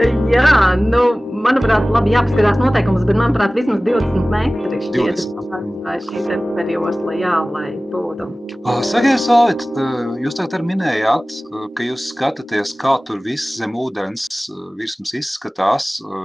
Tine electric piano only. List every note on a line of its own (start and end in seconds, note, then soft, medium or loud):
0.00 1.40 A#3 medium
0.00 1.41 D4 medium
0.00 1.42 D#4 medium
0.05 1.43 G4 medium
0.05 1.44 C5 medium
1.60 1.70 A#3 medium
1.60 1.70 D4 medium
1.60 1.70 D#4 medium
1.60 1.71 G4 medium
1.60 1.71 C5 medium
1.72 2.26 A#3 medium
1.72 2.27 D4 medium
1.72 2.27 D#4 medium
1.72 2.27 G4 medium
1.72 2.28 A#4 medium
2.27 3.67 A#3 medium
2.27 3.68 D4 medium
2.27 3.69 D#4 medium
2.32 3.69 G4 medium
2.32 3.70 C5 medium
3.86 3.96 A#3 medium
3.86 3.97 D4 medium
3.86 3.97 D#4 medium
3.86 3.97 G4 medium
3.86 3.98 C5 medium
3.98 4.52 G#3 medium
3.98 4.53 D#4 medium
3.98 4.54 F4 medium
3.98 4.54 G4 medium
3.98 4.55 A#4 medium
4.54 5.94 G#3 medium
4.54 5.94 D#4 medium
4.54 5.95 F4 medium
4.59 5.96 G4 medium
4.59 5.97 C5 medium
6.12 6.23 G#3 medium
6.12 6.23 D#4 medium
6.12 6.23 F4 medium
6.12 6.24 G4 medium
6.12 6.24 C5 medium
6.24 6.78 G#3 medium
6.24 6.79 D#4 medium
6.24 6.80 F4 medium
6.24 6.80 G4 medium
6.24 6.81 A#4 medium
6.80 8.20 G#3 medium
6.80 8.21 D#4 medium
6.80 8.21 F4 medium
6.85 8.22 G4 medium
6.85 8.23 C5 medium
8.66 8.77 G#3 medium
8.66 8.77 D#4 medium
8.66 8.78 F4 medium
8.66 8.78 G4 medium
8.66 8.78 C5 medium
8.79 9.05 G#3 medium
8.79 9.06 D#4 medium
8.79 9.06 F4 medium
8.79 9.06 G4 medium
8.79 9.07 D5 medium
9.03 12.60 A#3 medium
9.03 12.63 D4 medium
9.09 12.65 D#4 medium
9.09 12.68 G4 medium
9.13 12.70 C5 medium